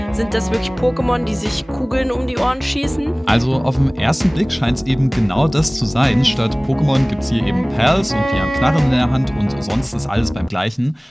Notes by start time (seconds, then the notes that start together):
Already playing: G#3 C#4 E4 B4
0.08 C#2, kick
0.31 C#2 F#3
0.54 B1, kick, snare
0.65 C#4 E4 B4
0.77 B1 E3
1.00 C#2 C#4 E4 B4, kick
1.23 C#2 C#4 E4 B4
1.45 C#2, kick, snare
1.68 C#2 C#4 E4 B4
1.91 C#2, kick
2.15 C#2
2.37 B1, kick, snare
2.60 C#2
2.83 D#2 B3 D#4 A4, kick
3.06 D#2
3.29 D#2, kick, snare
3.52 D#2 B3 D#4 A4
3.75 D#2, kick
3.97 D#2
4.20 C#2, kick, snare
4.32 B3 D#4 A4
4.43 E1
4.66 F#1 A3 E4 F#4, kick
4.89 F#1 A3 E4 F#4
5.12 F#1, kick, snare
5.35 F#1 A3 E4 F#4
5.58 F#1, kick
5.81 F#1
6.03 E1 B3, kick, snare
6.26 B1 G#3
6.49 C#2 B3 C#4 E4, kick
6.72 C#2 G#3
6.95 C#2, kick, snare
7.18 C#2 B3 C#4 E4
7.41 C#2 B3, kick
7.64 C#2 G#3
7.87 B1, kick, snare
7.98 B3 C#4 E4
8.10 B1 C#4
8.32 C#2 B3 C#4 E4, kick
8.55 C#2 B3 C#4 E4
8.78 C#2 B3, kick, snare
9.01 C#2 G#3 B3 C#4 E4
9.24 C#2, kick
9.47 C#2
9.70 B1, kick, snare
9.93 C#2
10.16 D#2 A3 B3 D#4, kick
10.39 D#2